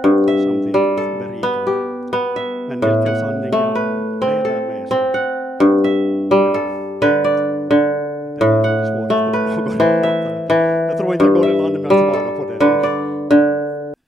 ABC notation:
X:1
M:12/8
L:1/8
Q:3/8=86
K:G
V:1 name="Kora"
f e3 A3 G3 e2- | e f3 B3 A3 f2- | f e3 A2 B d3 z2 | z f3 B2 c e3 z2 |
z e3 A2 B d3 z2 |]
V:2 name="Kora" clef=bass
G,,2 z G,2 z B,2 z B,2 z | A,,2 z A,2 z C2 z C2 z | G,,2 z G,2 z D,2 z D,2 z | A,,2 z A,2 z E,2 z E,2 z |
G,,2 z G,2 z D,2 z D,2 z |]